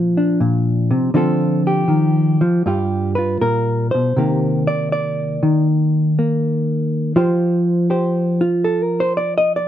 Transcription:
0.00 0.39 A#2 medium
0.00 1.14 F3 medium
0.00 0.16 D4 soft
0.00 1.11 F4 medium
0.17 1.11 D4 soft
0.40 0.91 A#2 medium
0.91 1.14 C3 medium
1.14 1.88 D3 medium
1.14 2.40 F3 medium
1.14 2.62 C4 medium
1.14 2.62 F4 medium
1.14 1.67 A4 medium
1.67 2.65 G4 medium
1.88 2.40 D#3 medium
2.41 2.64 F3 medium
2.66 3.41 G2 medium
2.66 6.17 G3 soft
2.66 3.17 F4 soft
2.66 3.15 G4 soft
3.15 4.14 F4 soft
3.15 3.40 B4 medium
3.41 3.93 A#2 medium
3.41 3.91 A#4 medium
3.91 4.16 B2 medium
3.91 4.66 C5 medium
4.16 5.43 C3 medium
4.16 5.42 D#3 soft
4.16 6.18 A#3 soft
4.16 7.16 G4 soft
4.67 4.91 D5 medium
4.92 5.67 D5 medium
5.43 7.14 D#3 medium
6.19 7.16 A#3 soft
7.16 9.68 F3 medium
7.16 8.41 F4 soft
7.16 7.89 G4 soft
7.16 7.90 C5 soft
7.90 8.64 G4 soft
7.90 9.00 C5 medium
8.41 9.68 F4 medium
8.64 8.83 A4 medium
8.83 9.12 A#4 medium
9.00 9.17 C5 medium
9.17 9.33 D5 medium
9.38 9.56 D#5 loud
9.56 9.68 D5 medium

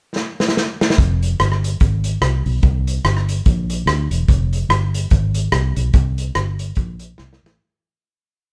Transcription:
0.16 snare medium
0.40 snare medium
0.48 snare medium
0.57 snare medium
0.81 snare loud
0.90 snare medium
0.98 1.33 F1 loud
0.98 kick loud
0.98 closed hi-hat medium
1.23 closed hi-hat medium
1.40 1.75 G1 medium
1.40 cross-stick loud
1.40 closed hi-hat medium
1.52 cross-stick medium
1.64 closed hi-hat loud
1.80 2.16 G#1 medium
1.80 kick loud
1.80 closed hi-hat medium
2.04 closed hi-hat medium
2.21 2.42 C2 medium
2.21 cross-stick loud
2.21 closed hi-hat medium
2.46 2.61 B1 medium
2.46 open hi-hat soft
2.63 2.98 C2 loud
2.63 kick loud
2.63 closed hi-hat medium
2.87 closed hi-hat medium
3.04 3.39 G1 medium
3.04 cross-stick loud
3.04 closed hi-hat medium
3.17 cross-stick medium
3.29 closed hi-hat medium
3.45 3.81 A#1 loud
3.45 kick loud
3.45 closed hi-hat medium
3.70 closed hi-hat loud
3.86 4.07 D2 medium
3.86 cross-stick loud
3.86 closed hi-hat medium
4.11 4.26 E1 medium
4.11 closed hi-hat medium
4.28 4.63 F1 loud
4.28 kick loud
4.28 closed hi-hat medium
4.53 closed hi-hat medium
4.69 5.04 G1 medium
4.69 cross-stick loud
4.69 closed hi-hat medium
4.94 closed hi-hat loud
5.10 5.46 G#1 medium
5.10 kick loud
5.10 closed hi-hat medium
5.34 closed hi-hat loud
5.52 5.73 C2 loud
5.52 cross-stick loud
5.52 closed hi-hat medium
5.76 5.91 B1 medium
5.76 closed hi-hat medium
5.93 6.29 C2 loud
5.93 kick loud
5.93 closed hi-hat medium
6.18 closed hi-hat medium
6.35 6.71 G1 loud
6.35 cross-stick loud
6.35 closed hi-hat medium
6.59 closed hi-hat loud
6.75 7.12 A#1 loud
6.75 kick loud
6.75 closed hi-hat medium
6.99 closed hi-hat loud
7.18 7.39 C2 medium
7.18 snare medium
7.33 snare medium
7.43 7.57 A1 medium
7.43 snare loud

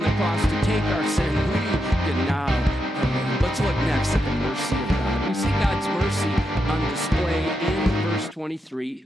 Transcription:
0.04 0.37 G#2 loud
0.04 0.42 D#3 medium
0.04 0.26 G#3 medium
0.04 0.24 C4 medium
0.04 0.22 D#4 medium
0.04 floor tom medium
0.24 0.43 G#3 medium
0.24 0.44 C4 medium
0.24 0.45 D#4 medium
0.43 0.99 G#2 loud
0.43 0.79 D#3 medium
0.43 0.64 G#3 medium
0.43 0.63 C4 loud
0.43 0.61 D#4 loud
0.43 kick loud
0.43 mid tom medium
0.62 0.93 G#1 medium
0.62 0.80 G#3 medium
0.62 0.81 C4 medium
0.62 0.81 D#4 medium
0.62 floor tom medium
0.80 1.15 D#3 medium
0.80 0.99 G#3 medium
0.80 0.98 C4 medium
0.80 0.96 D#4 medium
0.97 1.16 G#3 medium
0.97 1.15 C4 medium
0.97 1.15 D#4 medium
1.17 1.48 C2 medium
1.17 1.53 C3 medium
1.17 1.55 G3 loud
1.17 1.55 C4 loud
1.17 1.56 D#4 medium
1.17 kick loud
1.17 floor tom medium
1.37 mid tom medium
1.54 1.89 C3 medium
1.54 1.91 G3 medium
1.54 1.91 C4 medium
1.54 1.92 D#4 medium
1.54 mid tom medium
1.74 floor tom medium
1.90 2.23 F2 medium
1.90 2.28 C3 medium
1.90 2.12 G3 medium
1.90 2.10 C4 loud
1.90 2.08 D#4 loud
1.90 kick loud
2.10 2.29 G3 soft
2.10 2.28 C4 medium
2.10 2.29 D#4 medium
2.29 muted overdriven electric guitar stroke soft
2.29 mid tom medium
2.48 2.79 C2 medium
2.48 3.03 G3 medium
2.48 3.04 C4 medium
2.48 3.04 D#4 medium
2.48 floor tom medium
2.67 kick loud
3.03 3.40 C3 medium
3.03 3.34 C3 medium
3.03 3.24 G3 medium
3.03 3.23 C4 medium
3.03 3.21 D#4 medium
3.03 floor tom medium
3.23 3.40 G3 medium
3.23 3.42 C4 medium
3.23 3.43 D#4 medium
3.40 3.78 C3 medium
3.40 3.62 G3 loud
3.40 3.61 C4 medium
3.40 3.59 D#4 loud
3.40 kick loud
3.40 mid tom medium
3.59 3.76 C2 medium
3.59 3.79 C4 medium
3.59 3.80 D#4 medium
3.59 floor tom medium
3.63 3.78 G3 soft
3.77 3.94 A#1 medium
3.77 4.13 C3 medium
3.77 3.99 G3 medium
3.77 3.97 C4 medium
3.81 3.96 D#4 medium
3.95 4.12 G1 medium
3.95 4.14 C4 medium
3.95 4.13 D#4 medium
4.00 4.14 G3 medium
4.15 4.45 G1 medium
4.15 4.88 G2 medium
4.15 4.51 D3 loud
4.15 4.52 G3 medium
4.15 4.53 A#3 loud
4.15 4.53 D4 loud
4.15 kick loud
4.15 floor tom medium
4.52 4.89 D3 medium
4.52 4.90 G3 medium
4.52 4.91 A#3 medium
4.52 4.91 D4 medium
4.72 floor tom medium
4.89 5.20 C2 medium
4.89 5.45 G2 medium
4.89 5.26 D3 medium
4.89 5.09 G3 medium
4.89 5.09 A#3 medium
4.89 5.07 D4 medium
4.89 kick loud
4.89 snare medium
5.08 5.26 G3 medium
5.08 5.27 A#3 medium
5.08 5.26 D4 medium
5.27 muted overdriven electric guitar stroke soft
5.43 5.75 G1 medium
5.43 6.00 G3 medium
5.43 6.01 A#3 medium
5.43 6.02 D4 medium
5.43 floor tom medium
5.64 kick loud
6.00 6.31 G2 loud
6.00 6.36 D3 medium
6.00 6.20 G3 medium
6.00 6.18 A#3 medium
6.00 6.16 D4 medium
6.00 floor tom medium
6.18 6.37 G3 medium
6.18 6.38 A#3 medium
6.18 6.38 D4 medium
6.37 6.93 G2 medium
6.37 6.72 D3 medium
6.37 6.56 G3 medium
6.37 6.55 A#3 medium
6.37 6.53 D4 loud
6.37 kick loud
6.37 mid tom medium
6.55 6.86 A#1 medium
6.55 6.73 G3 medium
6.55 6.74 A#3 medium
6.55 6.75 D4 medium
6.55 floor tom medium
6.74 7.09 D3 medium
6.74 6.94 G3 medium
6.74 6.92 A#3 medium
6.74 6.91 D4 medium
6.92 7.11 G3 medium
6.92 7.10 A#3 medium
6.92 7.09 D4 medium
7.11 7.42 D#2 loud
7.11 7.48 D#3 medium
7.11 7.48 F#3 loud
7.11 7.49 A#3 medium
7.11 7.51 D#4 loud
7.11 kick loud
7.11 floor tom medium
7.49 7.84 D#3 medium
7.49 7.86 F#3 medium
7.49 7.86 A#3 medium
7.49 7.88 D#4 medium
7.68 floor tom medium
7.86 8.16 G#2 medium
7.86 8.23 D#3 medium
7.86 8.06 F#3 medium
7.86 8.04 A#3 medium
7.86 8.04 D#4 medium
7.86 kick loud
7.86 snare medium
8.04 8.23 F#3 medium
8.04 8.24 A#3 medium
8.04 8.24 D#4 medium
8.24 muted overdriven electric guitar stroke soft

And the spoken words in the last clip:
the cross to take our sin, we can now come in. Let's look next at the mercy of God. We see God's mercy on display in verse 23.